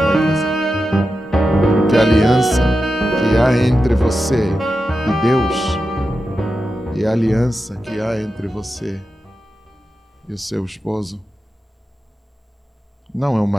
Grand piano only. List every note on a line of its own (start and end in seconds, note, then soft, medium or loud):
0.00 0.13 G3 medium
0.00 0.13 A#3 medium
0.00 0.14 C#4 medium
0.00 0.14 D#4 medium
1.33 1.57 G3 loud
1.33 1.57 A#3 medium
1.33 1.57 C#4 medium
1.33 1.57 D#4 loud
1.62 2.51 F#3 medium
1.62 2.51 A#3 medium
1.62 2.51 B3 medium
1.62 2.51 D#4 loud
3.11 3.79 F#3 medium
3.11 3.79 A#3 medium
3.11 3.80 B3 medium
3.11 3.20 C#4 medium
3.19 3.83 D#4 medium
4.00 4.08 F#3 medium
4.00 4.89 A#3 medium
4.00 4.89 C#4 medium
4.00 4.89 D#4 medium
4.07 4.92 G3 medium
5.49 5.57 F#3 medium
5.49 6.17 A#3 medium
5.49 6.17 C#4 medium
5.49 6.18 D#4 medium
5.56 6.20 G3 medium
6.38 7.26 F#3 medium
6.38 7.26 A#3 medium
6.38 7.26 B3 medium
6.38 7.27 D#4 loud
7.87 8.54 F#3 medium
7.87 8.55 A#3 medium
7.87 8.55 B3 medium
7.87 8.55 C#4 medium
8.75 9.64 G3 medium
8.75 9.64 A#3 medium
8.75 9.64 C#4 medium
8.75 9.64 D#4 medium
10.24 10.92 G3 medium
10.24 10.92 A#3 medium
10.24 10.92 C#4 medium
10.24 10.93 D#4 medium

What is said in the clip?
vai trazê-lo. Porque a aliança que há entre você e Deus e a aliança que há entre você e o seu esposo não é uma